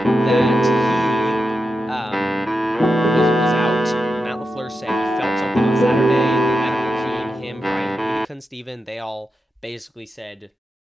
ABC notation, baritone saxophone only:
X:1
M:4/4
L:1/16
Q:"Swing 16ths" 1/4=87
K:Ador
V:1 name="Baritone saxophone" clef=bass
A,,8- A,,3 z G,,2 A,,2 | B,,8- B,,2 z2 A,,2 G,,2 | A,,8- A,,3 z G,,2 A,,2 |]